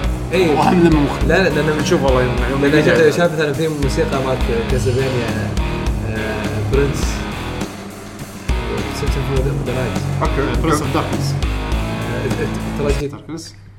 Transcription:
0.04 picked electric bass B1, distorted electric guitar B2 F#3, kick, open hi-hat
0.33 picked electric bass B1, distorted electric guitar B2 F#3 B3, open hi-hat
0.62 picked electric bass B1, distorted electric guitar B2 F#3, snare, open hi-hat
0.78 snare
0.92 picked electric bass C#2, distorted electric guitar C#3 G#3 C#4, kick, open hi-hat
1.07 snare
1.21 picked electric bass B1, distorted electric guitar B2 F#3, kick, open hi-hat
1.37 snare
1.50 picked electric bass B1, distorted electric guitar B2 F#3 B3, open hi-hat
1.79 picked electric bass B1, distorted electric guitar B2 F#3, snare, open hi-hat
2.08 picked electric bass C#2, distorted electric guitar C#3 G#3 C#4, kick, open hi-hat
2.38 picked electric bass B1, distorted electric guitar B2 F#3 B3, kick, open hi-hat
2.67 picked electric bass C#2, distorted electric guitar C#3 G#3 C#4, open hi-hat
2.96 snare, open hi-hat
3.25 open hi-hat
3.40 snare
3.54 muted picked electric bass stroke, muted distorted electric guitar stroke, open hi-hat
3.82 picked electric bass G#1, distorted electric guitar G#2 D#3 G#3, kick, open hi-hat
4.12 picked electric bass B1, distorted electric guitar B2 F#3 B3, snare, open hi-hat
4.41 picked electric bass C#2, distorted electric guitar C#3 G#3 C#4, kick, open hi-hat
4.70 picked electric bass C#1, distorted electric guitar C#2 G#2, kick, crash
4.99 picked electric bass C#1, distorted electric guitar C#2 G#2 C#3, open hi-hat
5.28 picked electric bass C#1, distorted electric guitar C#2 G#2, snare, open hi-hat
5.57 picked electric bass D#1, distorted electric guitar D#2 A#2 D#3, kick, open hi-hat
5.87 picked electric bass C#1, distorted electric guitar C#2 G#2, kick, open hi-hat
6.15 picked electric bass C#1, distorted electric guitar C#2 G#2 C#3, open hi-hat
6.44 picked electric bass C#1, distorted electric guitar C#2 G#2, snare, open hi-hat
6.73 picked electric bass D#1, distorted electric guitar D#2 A#2 D#3, kick, open hi-hat
7.02 picked electric bass C#1, distorted electric guitar C#2 G#2 C#3, kick, open hi-hat
7.32 picked electric bass E1, distorted electric guitar E2 B2 E3, open hi-hat
7.61 snare, open hi-hat
7.76 snare
7.90 open hi-hat
8.05 snare
8.19 muted distorted electric guitar stroke, muted picked electric bass stroke, open hi-hat
8.35 snare
8.49 picked electric bass B1, distorted electric guitar B2 F#3 B3, kick, open hi-hat
8.78 picked electric bass C#1, distorted electric guitar C#2 G#2 C#3, snare, open hi-hat
9.07 picked electric bass E1, distorted electric guitar E2 B2 E3, kick, open hi-hat
9.36 picked electric bass F#1, distorted electric guitar F#2 C#3, kick, open hi-hat
9.66 picked electric bass F#1, distorted electric guitar F#2 C#3 F#3, open hi-hat
9.96 picked electric bass F#1, distorted electric guitar F#2 C#3, snare, open hi-hat
10.12 snare
10.25 picked electric bass G#1, distorted electric guitar G#2 D#3 G#3, kick, open hi-hat
10.41 snare
10.54 picked electric bass F#1, distorted electric guitar F#2 C#3, kick, open hi-hat
10.83 picked electric bass F#1, distorted electric guitar F#2 C#3 F#3, open hi-hat
11.13 picked electric bass F#1, distorted electric guitar F#2 C#3, snare, open hi-hat
11.43 picked electric bass G#1, distorted electric guitar G#2 D#3 G#3, kick, open hi-hat
11.72 picked electric bass A1, distorted electric guitar A2 E3 A3, kick, open hi-hat
12.01 open hi-hat
12.31 snare, open hi-hat
12.46 snare
12.60 open hi-hat
12.88 picked electric bass C#2, distorted electric guitar C#3 G#3 C#4, kick, open hi-hat

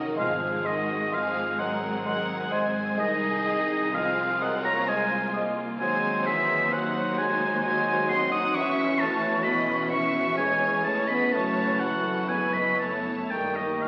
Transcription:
Already playing: double bass section F1, cello section F2, french horn section D#3, viola section C#4 A#4, violin section F#4 D#5
0.16 double bass section G#1, timpani G#2, cello section G#2, french horn section F3, bassoon G#3, viola section C4 G#4, violin section G#4 F5, flute C6
0.20 oboe F5
0.64 french horn section D#3, bassoon G#3, violin section F#4 D#5, oboe D#5, flute C6
1.11 french horn section F3, bassoon G#3, viola section C4 G#4, violin section G#4 F5, oboe F5, flute C6
1.57 french horn section F#3, bassoon G#3, violin section A#4 F#5, oboe F#5, flute C6
2.05 french horn section F#3, bassoon G#3, violin section A#4 F#5, oboe F#5, flute C6
2.51 bassoon G#3, french horn section G#3, violin section C5 G#5, oboe G#5, flute C6
2.97 cello section C2, double bass section C2, french horn section D#3, bassoon G#3, viola section D#4 G#4, violin section G#4 D#5, oboe D#5, flute D#6
3.45 bassoon G#3, viola section D#4, flute D#6
3.93 french horn section F3, bassoon G#3, viola section C4 F4, violin section G#4 F5, oboe F5, flute D#6
4.41 french horn section F#3, bassoon G#3, violin section A#4 F#5, oboe F#5, flute D#6
4.64 french horn section A#3, violin section C#5 A#5, oboe A#5
4.87 french horn section G#3, viola section G#3, bassoon G#3, violin section C5 G#5, oboe G#5, flute D#6
5.34 bassoon G#3, viola section A#3, flute D#6
5.80 double bass section D#2, cello section D#2, bassoon F#3, french horn section G#3, viola section C4 D#4, violin section C5 G#5, oboe G#5, flute C6
6.25 french horn section E3, violin section G#4 E5, oboe E5
6.70 bassoon F#3, french horn section F#3, viola section D#4 F#4, violin section C5 F#5, oboe F#5, flute C6
7.17 french horn section G#3, violin section C5 G#5, oboe G#5
7.63 bassoon F#3, french horn section G#3, viola section F#4, violin section C5 G#5, oboe G#5, flute C6
8.09 french horn section C4, violin section D#5 C6, oboe C6
8.32 french horn section D#4, violin section F#5 D#6, oboe D#6
8.55 double bass section E1, cello section E2, bassoon E3, viola section C#4, french horn section C#4, violin section E5 C#6, oboe C#6, flute C#6
8.99 french horn section A3, violin section C#5 A5, oboe A5
9.43 french horn section B3, viola section C#4, violin section D#5 B5, oboe B5
9.90 french horn section C#4, violin section E5 C#6, oboe C#6
10.36 bassoon E3, french horn section G#3, viola section G#4, violin section C#5 G#5, oboe G#5, flute C#6
10.83 french horn section A3, violin section C#5 A5, oboe A5
11.08 french horn section B3, violin section D#5 B5, oboe B5
11.31 double bass section F#1, cello section F#2, bassoon E3, french horn section A3, viola section F#4, violin section C#5 A5, oboe A5, flute C#6
11.80 french horn section F#3, violin section A4 F#5, oboe F#5
12.29 french horn section G#3, viola section B3 E4, violin section B4 G#5, oboe G#5
12.53 french horn section B3, violin section D#5 B5, oboe B5
12.79 violin section C#5 A5, oboe A5
12.84 french horn section A3
13.31 double bass section G1, cello section G2, bassoon D#3, french horn section G3, viola section A#3 D#4, violin section A#4 G5, oboe G5, flute C#6
13.55 french horn section D#3, violin section G4 D#5, oboe D#5
13.82 french horn section F3, violin section G#4 F5, oboe F5

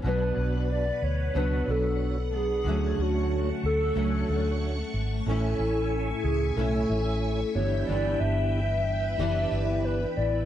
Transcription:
0.02 fingered electric bass B1, steel-string acoustic guitar B2 F#3, tonewheel organ B3 D4, string machine B4 F#5
0.06 steel-string acoustic guitar B3 D4, tonewheel organ F#4 D5, soft synth lead B4
0.37 fingered electric bass B1
0.72 soft synth lead D5
1.02 fingered electric bass D2, soft synth lead C#5
1.34 fingered electric bass C#2, steel-string acoustic guitar B2 F#3 B3 D4, tonewheel organ B3 D4 F#4 C#5, soft synth lead B4
1.68 fingered electric bass B1, steel-string acoustic guitar F#3 B3 D4, soft synth lead A4
2.31 steel-string acoustic guitar F#3 B3 D4
2.36 soft synth lead G#4
2.64 fingered electric bass D2, steel-string acoustic guitar D3 F#3 A3, tonewheel organ A3 D4 F#4, string machine A3 C#6
2.69 steel-string acoustic guitar C#4, tonewheel organ C#5
2.98 fingered electric bass D2, soft synth lead F#4
3.63 fingered electric bass D2, soft synth lead A4
3.95 fingered electric bass C#2, steel-string acoustic guitar F#3 A3 C#4, tonewheel organ A3 D4 F#4 C#5
4.29 fingered electric bass D2, steel-string acoustic guitar F#3 A3 C#4
4.94 fingered electric bass G#1
5.26 fingered electric bass A1, steel-string acoustic guitar A2 C#4, tonewheel organ A3 E4 C#5 G#5, soft synth lead A4, string machine E5 G#5
5.31 steel-string acoustic guitar E4
5.59 fingered electric bass A1
6.24 fingered electric bass C#2, soft synth lead G#4
6.56 fingered electric bass B1, steel-string acoustic guitar A2 C#4 E4, tonewheel organ A3 E4 C#5 G#5, soft synth lead A4
6.89 fingered electric bass A1, steel-string acoustic guitar C#4 E4
7.55 fingered electric bass G1, steel-string acoustic guitar E3 B3 D4, tonewheel organ B3 D4 E4 G4, string machine B4 G5, soft synth lead C#5
7.87 fingered electric bass G1, steel-string acoustic guitar G2 E3 B3, soft synth lead D5
7.92 steel-string acoustic guitar D4
8.20 fingered electric bass G1, soft synth lead E5
9.18 fingered electric bass F#1, steel-string acoustic guitar E3, tonewheel organ A#3 E4 G4 D5
9.22 steel-string acoustic guitar B3 D4, tonewheel organ B3
9.52 fingered electric bass G1
9.85 soft synth lead B4
10.17 fingered electric bass A1, soft synth lead D5

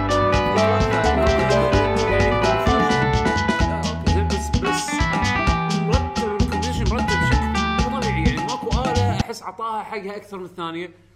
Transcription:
Already playing: upright bass G1
0.09 clean electric guitar F#4 D5, closed hi-hat, shekere
0.14 trumpet B3
0.22 upright bass G2
0.32 clean electric guitar B4, muted nylon-string guitar stroke, kick, cross-stick, low agogo, shekere
0.46 upright bass G2
0.55 nylon-string guitar A3, clean electric guitar G4 A4 E5, cross-stick, closed hi-hat, low agogo, shekere
0.61 trumpet C4
0.69 clean electric guitar A4
0.79 upright bass A1, nylon-string guitar B3, kick, shekere
0.91 nylon-string guitar C4, clean electric guitar B4, cross-stick, low agogo
1.03 upright bass D2, clean electric guitar A4 F#5, closed hi-hat, shekere
1.07 trumpet D4
1.14 nylon-string guitar C4, clean electric guitar G4 E5
1.21 trumpet C4
1.26 clean electric guitar G4, kick, shekere
1.38 upright bass C2, nylon-string guitar E4, cross-stick, low agogo
1.49 clean electric guitar G4 C5 D5, closed hi-hat, shekere
1.55 trumpet B3
1.61 nylon-string guitar E4
1.72 upright bass G1, nylon-string guitar D4, clean electric guitar B4, kick, cross-stick, low agogo, shekere
1.84 clean electric guitar A4
1.95 nylon-string guitar A3, closed hi-hat, shekere
2.07 upright bass G1, clean electric guitar F#4 B4
2.11 trumpet B3, clean electric guitar D5
2.19 nylon-string guitar B3, kick, cross-stick, low agogo, shekere
2.31 upright bass A1, clean electric guitar D5
2.42 nylon-string guitar A3, clean electric guitar G4 B4 E5, cross-stick, closed hi-hat, low agogo, shekere
2.47 trumpet C4
2.66 upright bass D2, nylon-string guitar B3, clean electric guitar A4 D5 F#5, kick, shekere
2.70 trumpet D4
2.78 nylon-string guitar D4, high tom, low agogo
2.89 upright bass C2, clean electric guitar B4, snare, shekere
3.02 nylon-string guitar D4, clean electric guitar A4, mid tom
3.13 upright bass D2, kick, mid tom, shekere
3.25 upright bass D2, nylon-string guitar E4, clean electric guitar B4, snare, low agogo
3.36 floor tom, shekere
3.48 nylon-string guitar E4, clean electric guitar B4, snare
3.59 upright bass E2, nylon-string guitar E4, kick, cross-stick, low agogo, shekere
3.83 nylon-string guitar A3, closed hi-hat, shekere
4.07 upright bass E2, nylon-string guitar B3, kick, cross-stick, low agogo, shekere
4.30 upright bass D2, nylon-string guitar A3, cross-stick, closed hi-hat, low agogo, shekere
4.54 upright bass E3, nylon-string guitar B3, kick, shekere
4.65 nylon-string guitar D4, clean electric guitar F#4, cross-stick, low agogo
4.77 closed hi-hat, shekere
4.88 clean electric guitar D4
4.92 nylon-string guitar D4
4.99 upright bass E3, clean electric guitar E4, kick, shekere
5.11 clean electric guitar G3, cross-stick, low agogo
5.16 muted nylon-string guitar stroke
5.22 upright bass G2, clean electric guitar B3, closed hi-hat, shekere
5.35 upright bass G2, clean electric guitar G4
5.39 nylon-string guitar E4
5.47 upright bass E3, nylon-string guitar E4, kick, cross-stick, low agogo, shekere
5.70 nylon-string guitar A3, closed hi-hat, shekere
5.93 upright bass E2, muted nylon-string guitar stroke, kick, cross-stick, low agogo, shekere
6.16 upright bass E2, nylon-string guitar A3, cross-stick, closed hi-hat, low agogo, shekere
6.40 upright bass E2, nylon-string guitar B3, kick, shekere
6.52 nylon-string guitar D4, cross-stick, low agogo
6.63 closed hi-hat, shekere
6.75 upright bass B1, nylon-string guitar D4
6.85 upright bass D2, kick, shekere
6.98 muted nylon-string guitar stroke, cross-stick, low agogo
7.08 upright bass E2, clean electric guitar B4, closed hi-hat, shekere
7.21 upright bass B1, nylon-string guitar E4
7.31 upright bass D2, nylon-string guitar D4, clean electric guitar A4, kick, cross-stick, low agogo, shekere
7.55 nylon-string guitar A3, clean electric guitar G4, closed hi-hat, shekere
7.78 upright bass D2, nylon-string guitar B3, kick, cross-stick, low agogo, shekere
8.02 upright bass C2, nylon-string guitar A3, cross-stick, closed hi-hat, low agogo, shekere
8.25 upright bass D3, nylon-string guitar B3, kick, shekere
8.37 nylon-string guitar D4, cross-stick, low agogo
8.49 closed hi-hat, shekere
8.62 nylon-string guitar D4
8.71 upright bass D3, kick, shekere
8.85 nylon-string guitar E4, cross-stick, low agogo
8.95 upright bass G2, closed hi-hat, shekere
9.08 upright bass C2, nylon-string guitar E4

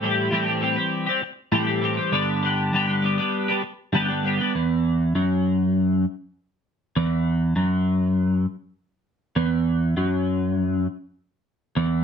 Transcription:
Already playing: clean electric guitar A2
0.02 clean electric guitar E3 G3 C4 G4
0.31 clean electric guitar A2 E3 G3 C4 G4
0.46 clean electric guitar G3 C4 G4
0.61 clean electric guitar E3 G3 C4 G4
0.76 clean electric guitar G3 C4 G4
1.06 clean electric guitar G3 C4 G4
1.22 muted clean electric guitar stroke
1.52 clean electric guitar A2 E3 G3 C4 G4
1.67 clean electric guitar G3 C4 G4
1.81 clean electric guitar E3 G3 C4 G4
1.97 clean electric guitar G3 C4 G4
2.12 clean electric guitar G2 D3 G3 B3 D4 G4
2.42 clean electric guitar G3 B3 D4 G4
2.72 clean electric guitar G2 D3 G3 B3 D4 G4
2.87 clean electric guitar G3 B3 D4 G4
3.02 clean electric guitar G3 B3 D4 G4
3.18 clean electric guitar G3 B3 D4 G4
3.48 clean electric guitar G3 B3 D4 G4
3.63 muted clean electric guitar stroke
3.93 clean electric guitar G2 D3 G3 B3 D4 G4
4.08 clean electric guitar G3 B3 D4 G4
4.24 clean electric guitar G3 B3 D4 G4
4.38 clean electric guitar G3 B3 D4 G4
4.55 clean electric guitar E2
5.15 clean electric guitar F#2
6.96 clean electric guitar E2
7.56 clean electric guitar F#2
9.36 clean electric guitar E2
9.97 clean electric guitar F#2
11.77 clean electric guitar E2

